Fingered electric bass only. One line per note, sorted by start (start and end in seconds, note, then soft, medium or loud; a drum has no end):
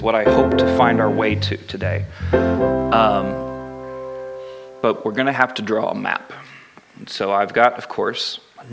0.26 0.36 D2 medium
0.39 0.49 E1 medium
0.52 0.72 F1 loud
0.78 1.17 A1 medium
1.29 1.49 G1 medium
1.70 muted fingered electric bass stroke soft
1.82 2.01 G1 medium
2.08 muted fingered electric bass stroke soft
2.20 2.30 F1 medium
2.32 2.52 F2 loud
2.59 6.23 C2 loud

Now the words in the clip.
what I hope to find our way to today. Um, but we're going to have to draw a map. And so I've got, of course, a